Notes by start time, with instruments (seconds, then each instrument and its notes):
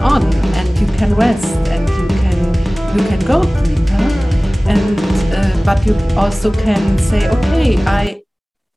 Already playing: 808-style bass E1
0.09 tonewheel organ G3, closed hi-hat, ride
0.21 808-style bass G1, tonewheel organ G3, closed hi-hat, ride
0.32 tonewheel organ E3, closed hi-hat, ride
0.43 tonewheel organ E3, snare, closed hi-hat
0.53 808-style bass B1, tonewheel organ D3, closed hi-hat, open hi-hat
0.66 closed hi-hat, ride
0.76 808-style bass E1, tonewheel organ E3, kick, closed hi-hat, ride
0.88 snare, closed hi-hat
0.98 kick, closed hi-hat, ride
1.10 808-style bass G1, tonewheel organ G3, kick, closed hi-hat
1.21 tonewheel organ A3, snare, closed hi-hat, ride
1.32 closed hi-hat
1.43 tonewheel organ E3, snare, closed hi-hat, ride
1.55 808-style bass E1, closed hi-hat
1.65 tonewheel organ E3, closed hi-hat, ride
1.77 tonewheel organ D4, closed hi-hat
1.87 alto saxophone G4, kick, closed hi-hat, ride
1.99 tonewheel organ E3, closed hi-hat
2.09 808-style bass B1, snare, closed hi-hat, ride
2.21 closed hi-hat
2.32 808-style bass D1, tonewheel organ E3, kick, closed hi-hat, ride
2.44 closed hi-hat
2.54 tonewheel organ E3, kick, closed hi-hat, ride
2.66 snare, closed hi-hat
2.76 alto saxophone E4, closed hi-hat, ride
2.87 808-style bass G1, tonewheel organ G3, snare, closed hi-hat
2.98 tonewheel organ A3, snare, closed hi-hat, ride
3.10 kick, closed hi-hat
3.21 tonewheel organ E3, closed hi-hat, ride
3.32 808-style bass E1, closed hi-hat, ride
3.43 tonewheel organ E3, kick, closed hi-hat, ride
3.54 tonewheel organ D4, kick, closed hi-hat
3.65 closed hi-hat, ride
3.76 808-style bass G1, tonewheel organ E3, closed hi-hat, ride
3.87 closed hi-hat, ride
3.98 alto saxophone D4, snare, closed hi-hat
4.09 808-style bass B1, tonewheel organ E3, closed hi-hat, open hi-hat
4.21 closed hi-hat, ride
4.31 808-style bass E1, tonewheel organ E3, kick, closed hi-hat, ride
4.43 snare, closed hi-hat
4.54 kick, closed hi-hat, ride
4.65 808-style bass G1, tonewheel organ G3, kick, closed hi-hat
4.75 tonewheel organ A3, snare, closed hi-hat, ride
4.88 closed hi-hat
4.98 tonewheel organ E3, snare, closed hi-hat, ride
5.04 snare, ride
5.10 808-style bass E1, snare, closed hi-hat, ride
5.15 snare, ride
5.21 tonewheel organ E3, closed hi-hat, ride
5.32 tonewheel organ D4, closed hi-hat
5.43 kick, closed hi-hat, ride
5.54 tonewheel organ E3, snare, closed hi-hat
5.65 808-style bass B1, kick, closed hi-hat, ride
5.77 kick, closed hi-hat, ride
5.87 808-style bass D1, tonewheel organ E3, snare, closed hi-hat
5.99 kick, closed hi-hat, ride
6.09 tonewheel organ E3, kick, closed hi-hat, ride
6.21 snare, closed hi-hat
6.32 closed hi-hat, ride
6.43 808-style bass G1, tonewheel organ G3, closed hi-hat
6.54 tonewheel organ A3, kick, closed hi-hat, ride
6.66 closed hi-hat
6.76 tonewheel organ E3, snare, closed hi-hat, ride
6.88 808-style bass E1, closed hi-hat
6.98 tonewheel organ E3, kick, closed hi-hat, ride
7.10 tonewheel organ D4, kick, closed hi-hat
7.20 tonewheel organ E4, closed hi-hat, ride
7.32 808-style bass G1, tonewheel organ B3, closed hi-hat, ride
7.42 808-style bass B1, tonewheel organ D4, snare, closed hi-hat, ride
7.55 tonewheel organ B3, closed hi-hat
7.65 808-style bass G1, tonewheel organ D3, kick, closed hi-hat, ride
7.77 snare, closed hi-hat, ride
7.87 808-style bass E1, tonewheel organ E3, kick, closed hi-hat, ride
7.99 snare, closed hi-hat